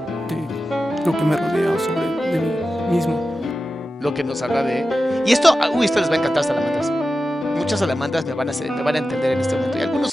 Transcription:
<<
  \new Staff \with { instrumentName = "Grand piano" } { \time 4/4 \key a \minor \tempo 4 = 143 <b' c'' e'' g'' a''>4 r4 aes''4. e''16 g''16~ | g''8. r2. r16 | r1 | r1 |
r1 | r1 | }
  \new Staff \with { instrumentName = "Tenor saxophone" } { \time 4/4 \key a \minor r4. cis'8 d'8 e'8 f'8 g'8 | a'8 e'8 c'8 a8 ais2 | r2 r8 bes4 bis8~ | bis8 d'4 e'4 e'8 d'4 |
e'8 d'4 d'4 r4. | r8 b4 c'4. e'8 d'8 | }
  \new Staff \with { instrumentName = "Nylon-string guitar" } { \time 4/4 \key a \minor << { <aes d' e'>8 r8 <aes d' e'>4. <aes d' e'>4. | <c' g' b'>4. <e bes d'>4 <e ais d'>4. | <f a d'>4 r8 <c' d' gis'>4 <bis d' gis'>4 <bis g' b'>8~ | <bis g' b'>4 r8 <c' g' b'>4 <c' g' b'>4 <a c' f'>8~ |
<a c' f'>4. <f b d'>4 <f b d'>4 <e b d'>8~ | <e b d'>4. <e d'>4 <e b d'>4 <c' g' b'>8 | } \\ { bes,2 f2 | a2 fis,2 | b,2 e2 | a2 e2 |
d2 g,2 | c2 g,2 | } >> }
>>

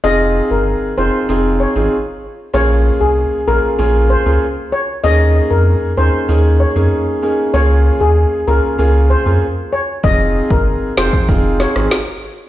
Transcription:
<<
  \new Staff \with { instrumentName = "Steel pan" } { \time 4/4 \key f \minor \tempo 4 = 96 ees''16 r8 bes'16 r8 c''16 r8. des''16 r4 r16 | des''16 r8 aes'16 r8 bes'16 r8. c''16 r8. des''16 r16 | ees''16 r8 bes'16 r8 c''16 r8. des''16 r4 r16 | des''16 r8 aes'16 r8 bes'16 r8. c''16 r8. des''16 r16 |
ees''16 r8 bes'16 r8 c''16 r8. des''16 r4 r16 | }
  \new Staff \with { instrumentName = "Grand piano" } { \time 4/4 \key f \minor <c' ees' f' aes'>4. <c' ees' f' aes'>8 <c' ees' f' aes'>8. <c' ees' f' aes'>16 r4 | <bes des' f' aes'>4. <bes des' f' aes'>8 <bes des' f' aes'>8. <bes des' f' aes'>16 r4 | <bes des' ees' aes'>4. <bes des' ees' aes'>8 <bes des' ees' aes'>8. <bes des' ees' aes'>8. <bes des' ees' aes'>8 | <bes des' f' aes'>4. <bes des' f' aes'>8 <bes des' f' aes'>8. <bes des' f' aes'>16 r4 |
<c' ees' f' aes'>4. <c' ees' f' aes'>8 <c' ees' f' aes'>8. <c' ees' f' aes'>16 r4 | }
  \new Staff \with { instrumentName = "Sub bass" } { \clef bass \time 4/4 \key f \minor f,,8. g,,8 r16 f,,16 r16 f,,8. aes,,16 r4 | bes,,8. c,8 r16 bes,,16 r16 bes,,8. des,16 r4 | ees,8. f,8 r16 ees,16 r16 ees,8. f,16 r4 | des,8. ees,8 r16 des,16 r16 des,8. f,16 r4 |
f,,8. g,,8 r16 f,,16 r16 f,,8. aes,,16 r4 | }
  \new DrumStaff \with { instrumentName = "Drums" } \drummode { \time 4/4 r4 r4 r4 r4 | r4 r4 r4 r4 | r4 r4 r4 r4 | r4 r4 r4 r4 |
bd8. bd16 r8 sn16 bd16 bd8 sn16 ss16 sn4 | }
>>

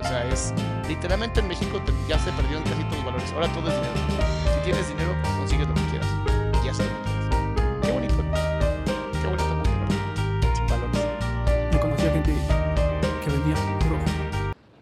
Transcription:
<<
  \new Staff \with { instrumentName = "Upright piano" } { \time 4/4 \key f \mixolydian \tempo 4 = 116 f''8 c''4. r2 | r2. d''4 | ees''8 d''8 c''4 bes'4. r8 | aes'8 bes'8 c''4 bes'8 aes'8 d''4 |
ees''8 d''8 c''4 bes'4. r8 | bes'4 d''4 d''8 d''8 d''4 | ees''8 d''8 c''4 bes'4. r8 | }
  \new Staff \with { instrumentName = "Clean electric guitar" } { \time 4/4 \key f \mixolydian <f' a'>8 <ees' g'>8 <f' a'>8 <ees' g'>8 <c' f'>8 <d' f'>8 <c' g'>4 | <f' a'>8 <g' bes'>8 <f' a'>8 <f' a'>8 <c' f'>8 <ees' g'>8 <f' a'>8 <f' a'>8 | <g' bes'>8 <aes' c''>8 <g' bes'>8 <g' bes'>8 <ees' g'>8 <f' aes'>8 <g' bes'>8 <g' bes'>8 | <ees' bes'>8 <aes' c''>8 <ees' bes'>8 <g' bes'>8 <ees' g'>8 <f' aes'>8 <ees' g'>4 |
<g' bes'>8 <aes' c''>8 <g' bes'>8 <g' bes'>8 <ees' g'>8 <f' aes'>8 <g' bes'>8 <g' bes'>8 | <f' bes'>8 <aes' c''>8 <f' bes'>8 <g' bes'>8 <d' g'>8 <f' aes'>8 <d' g'>4 | <g' bes'>8 <aes' c''>8 <g' bes'>8 <g' bes'>8 <ees' g'>8 <f' aes'>8 <g' bes'>8 <g' bes'>8 | }
  \new Staff \with { instrumentName = "Analog synth pad" } { \time 4/4 \key f \mixolydian r1 | r1 | <ees ees' g' bes'>1 | <aes c'>2.~ <aes c'>8 <ees g' bes'>8~ |
<ees g' bes'>1 | <bes d' f'>1 | <ees ees' g' bes'>1 | }
  \new Staff \with { instrumentName = "Clean electric guitar" } { \time 4/4 \key f \mixolydian <f, c f a c' g'>8 <f, c f a c' g'>4 <f a c' g'>4 <f a c' g'>8. <f a c' g'>8. | <f, c f a c' g'>8. <f a c' g'>8. <f a c' g'>4 <f a c' g'>4 <f a c' g'>8 | r1 | r1 |
r1 | r1 | <ees bes ees' g'>8. <bes ees' g'>8 <bes ees' g'>4 <ees bes ees' g'>8 <ees bes ees' g'>8 <bes ees' g'>8. | }
  \new Staff \with { instrumentName = "Fingered electric bass" } { \clef bass \time 4/4 \key f \mixolydian f,,8. a,,8. f,,4. f,,8 g,,8 | f,,4 a,,8 f,,8 f,8 c,4 d,8 | ees,4~ ees,16 r16 ees,8 g,8 ees,4 g,,8 | aes,,4~ aes,,16 r16 aes,,4 c,8 c,8 ees,8~ |
ees,4~ ees,16 r16 ees,8 ees,8 g,4 aes,,8 | bes,,4~ bes,,16 r16 bes,,4 bes,,8 d,8 d,8 | ees,4~ ees,16 r16 ees,8 g,8 ees,4 g,,8 | }
  \new DrumStaff \with { instrumentName = "Drums" } \drummode { \time 4/4 hh8 <hh bd>8 <hh sn>8 hh8 <hh bd>8 <hh bd>8 <hh sn>8 <hho bd>8 | <cymc bd>8 <hh bd>8 <hh sn>8 hh8 sn8 sn8 sn16 sn16 sn16 sn16 | <cymc bd>8 <hh bd>8 <hh sn>8 hh8 hh8 <hh bd>8 <hh sn>8 hh8 | <hh bd>8 <hh bd>8 <hh sn>8 hh8 <hh bd>8 <hh bd>8 <hh sn>8 <hh bd>8 |
hh8 <hh bd>8 <hh sn>8 hh8 hh8 <hh bd>8 <hh sn>8 hh8 | <hh bd>8 <hh bd>8 <hh sn>8 hh8 <hh bd>8 <hh bd>8 <hh sn>8 <hho bd>8 | <hh bd>8 <hh bd>8 <hh sn>8 hh8 hh8 <hh bd>8 <hh sn>8 hh8 | }
>>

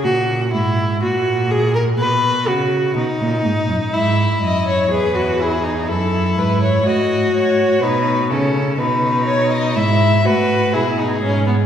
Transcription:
<<
  \new Staff \with { instrumentName = "Violin" } { \time 4/4 \key e \major \tempo 4 = 62 r1 | e''8 dis''16 cis''16 b'8 gis'8 a'8 b'16 cis''16 dis''8 cis''8 | b'8 a'8 b'8 cis''16 dis''16 e''8 b'8 gis'4 | }
  \new Staff \with { instrumentName = "Viola" } { \time 4/4 \key e \major fis'8 e'8 fis'8 gis'16 ais'16 b'8 fis'8 dis'4 | e'4 gis'16 fis'16 e'16 dis'16 e'4 fis'4 | dis'8 cis'8 dis'4 e'8 fis'8 e'16 dis'16 cis'16 b16 | }
  \new Staff \with { instrumentName = "Cello" } { \clef bass \time 4/4 \key e \major ais,8 gis,8 ais,4 b,8 cis8 b,16 ais,16 gis,16 fis,16 | gis,8 fis,8 e,4 fis,8 gis,8 a,4 | b,8 cis8 b,4 gis,8 a,8 b,8 gis,8 | }
>>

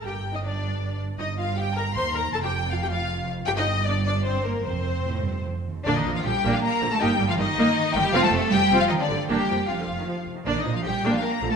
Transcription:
<<
  \new Staff \with { instrumentName = "Violin section" } { \time 3/4 \key c \dorian \tempo 4 = 157 g''8. ees''16 d''4. r8 | \key bes \major ees''8 f''8 g''8 bes''8 c'''8 bes''8 | a''16 g''8. f''16 g''16 f''4 r8 | g''16 ees''8. d''8 d''8 c''8 bes'8 |
c''2 r4 | d''16 ees''8 f''16 g''8. f''16 bes''8. a''16 | g''8. f''16 ees''4. g''8 | f''16 a''8. g''8. f''16 ees''16 d''8. |
g''4 f''4. r8 | d''16 ees''8 f''16 g''8. f''16 bes''8. a''16 | }
  \new Staff \with { instrumentName = "Violin section" } { \time 3/4 \key c \dorian g''8. ees''16 d''4. r8 | \key bes \major ees''8 f''8 g''8 bes''8 c'''8 bes''8 | a''16 g''8. f''16 g''16 f''4 r8 | g''16 ees''8. d''8 d''8 c''8 bes'8 |
c''2 r4 | d'16 ees'8 f'16 g'8. f'16 bes'8. a'16 | g'8. f'16 ees'4. g'8 | f'16 a'8. g'8. f'16 ees'16 d'8. |
g'4 f'4. r8 | d'16 ees'8 f'16 g'8. f'16 bes'8. a'16 | }
  \new Staff \with { instrumentName = "Viola section" } { \time 3/4 \key c \dorian g'8. ees'16 d'4. r8 | \key bes \major ees'8 f'8 g'8 bes'8 c''8 bes'8 | a'16 g'8. f'16 g'16 f'4 r8 | g'16 ees'8. d'8 d'8 c'8 bes8 |
c'2 r4 | <bes d'>8 <f bes>8 <d f>8 <bes d'>8 r8 <d f>8 | <bes ees'>8 <g bes>8 <ees g>8 <bes ees'>8 r8 <ees g>8 | <c' f'>8 <a c'>8 <f a>8 <c' f'>8 r8 <d g>8 |
<bes d'>8 <f bes>8 c16 d8 ees16 f8. ees16 | <bes d'>8 <f bes>8 <d f>8 <bes d'>8 r8 <d f>8 | }
  \new Staff \with { instrumentName = "Cello section" } { \clef bass \time 3/4 \key c \dorian g,2. | \key bes \major g,2 ees,4 | f,2. | g,2. |
f,4 a,8 g,8 f,8 ees,8 | d16 ees8 f16 g8. f16 bes8. a16 | g8. f16 ees4. g8 | f16 a8. g8. f16 ees16 d8. |
g4 f4. r8 | d16 ees8 f16 g8. f16 bes8. a16 | }
  \new Staff \with { instrumentName = "Double bass section" } { \clef bass \time 3/4 \key c \dorian g,,2. | \key bes \major g,,2 ees,4 | f,,2. | g,,2. |
f,,2~ f,,8 r8 | bes,,8 bes,,8 bes,,8 bes,,8 r8 bes,,8 | g,,8 g,,8 g,,8 g,,8 r8 g,,8 | f,,8 f,,8 f,,8 f,,8 r8 g,,8 |
f,,8 f,,8 f,,8 f,,8 r8 f,,8 | bes,,8 bes,,8 bes,,8 bes,,8 r8 bes,,8 | }
>>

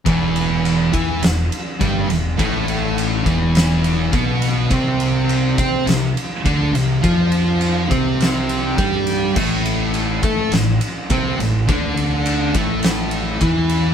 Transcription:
<<
  \new Staff \with { instrumentName = "Distorted electric guitar" } { \clef bass \time 4/4 \key e \phrygian \tempo 4 = 103 <e, e>4. <e e'>8 e,8 r8 <g, g>8 e,8 | <a, a>4. <e, e>4. <b, b>4 | <c c'>4. <c' c''>8 c8 r8 <d d'>8 c8 | <f f'>4. <c c'>4. <g g'>4 |
<a, a>4. <a a'>8 a,8 r8 <c c'>8 a,8 | <d d'>4. <a, a>4. <e e'>4 | }
  \new Staff \with { instrumentName = "Distorted electric guitar" } { \clef bass \time 4/4 \key e \phrygian <e, e>4. <e e'>8 e,8 r8 <g, g>8 e,8 | <a, a>4. <e, e>4. <b, b>4 | <c c'>4. <c' c''>8 c8 r8 <d d'>8 c8 | <f f'>4. <c c'>4. <g g'>4 |
<a, a>4. <a a'>8 a,8 r8 <c c'>8 a,8 | <d d'>4. <a, a>4. <e e'>4 | }
  \new Staff \with { instrumentName = "Distorted electric guitar" } { \clef bass \time 4/4 \key e \phrygian <e, e>4. <e e'>8 e,8 r8 <g, g>8 e,8 | <a, a>4. <e, e>4. <b, b>4 | <c c'>4. <c' c''>8 c8 r8 <d d'>8 c8 | <f f'>4. <c c'>4. <g g'>4 |
<a, a>4. <a a'>8 a,8 r8 <c c'>8 a,8 | <d d'>4. <a, a>4. <e e'>4 | }
  \new Staff \with { instrumentName = "Fingered electric bass" } { \clef bass \time 4/4 \key e \phrygian e,,4. e,8 e,,8 r8 g,,8 e,,8 | a,,4. e,,4. b,,4 | c,4. c8 c,8 r8 d,8 c,8 | f,4. c,4. g,4 |
a,,4. a,8 a,,8 r8 c,8 a,,8 | d,4. a,,4. e,4 | }
  \new DrumStaff \with { instrumentName = "Drums" } \drummode { \time 4/4 <bd cymr>8 cymr8 cymr8 <bd cymr>8 <cymr sn>8 cymr8 <bd cymr>8 <cymr sn>8 | <bd cymr>8 cymr8 cymr8 <bd cymr>8 <cymr sn>8 cymr8 <bd cymr>8 <cymr sn>8 | <bd cymr>8 cymr8 cymr8 <bd cymr>8 <cymr sn>8 cymr8 <bd cymr>8 <cymr sn>8 | <bd cymr>8 cymr8 cymr8 <bd cymr>8 <cymr sn>8 cymr8 <bd cymr>8 <cymr sn>8 |
<cymc bd>8 cymr8 cymr8 <bd cymr>8 <cymr sn>8 cymr8 <bd cymr>8 <cymr sn>8 | <bd cymr>8 cymr8 cymr8 <bd cymr>8 <cymr sn>8 cymr8 <bd cymr>8 cymr8 | }
>>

